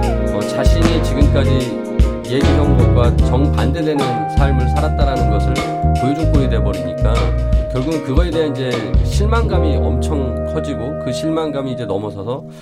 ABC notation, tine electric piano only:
X:1
M:4/4
L:1/16
Q:"Swing 16ths" 1/4=76
K:Eb
V:1 name="Tine electric piano"
[B,FAce]3 z [B,FAce]6 z2 [=E,=E^G^c^f]4 | [E,EGc_f=f]6 z4 [E,EGcf]4- [E,EGcf] z | [^C,=B,^A^c^d]6 z4 [=B,,B,Acd]4- [B,,B,Acd] z | [E,B,Gcf]16 |]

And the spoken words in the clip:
어, 자신이 지금까지 얘기해온 것과 정반대되는 삶을 살았다라는 것을 보여준 꼴이 돼버리니까 결국은 그거에 대한 이제 실망감이 엄청 커지고 그 실망감이 이제 넘어서서